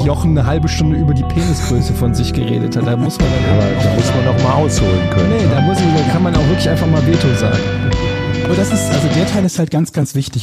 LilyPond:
<<
  \new Staff \with { instrumentName = "Electric slide guitar" } { \time 4/4 \key g \major \tempo 4 = 76 r1 | e''4 d''4 d''4 g''8. r16 | d''4 b'4 b'4 e''8. r16 | }
  \new Staff \with { instrumentName = "Clean electric guitar" } { \time 4/4 \key g \major e,8 fis'8 b8 fis'8 g8 e8 b8 fis'8 | g8 b8 g8 b8 d'8 b8 g8 b8 | g8 b8 g8 b8 d'8 b8 g8 b8 | }
  \new Staff \with { instrumentName = "Picked electric bass" } { \clef bass \time 4/4 \key g \major e,,2. r4 | g,,1 | g,,1 | }
  \new DrumStaff \with { instrumentName = "Drums" } \drummode { \time 4/4 r4 r4 r4 r4 | <cymc bd sn>8 sn16 sn16 sn8 sn8 <bd sn>8 sn16 sn16 r16 sn16 sn8 | <bd sn>8 sn16 sn16 sn8 sn8 <bd sn>8 sn16 sn16 r16 sn16 sn8 | }
>>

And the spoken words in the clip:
Weil Jochen eine halbe Stunde über die Penisgröße von sich geredet hat. Da muss man dann ja, aber da muss sagen. man auch mal ausholen können. Nee, ne? da muss ich, da ja, kann man auch wirklich einfach mal Veto sagen. Aber das ist, also der Teil ist halt ganz, ganz wichtig.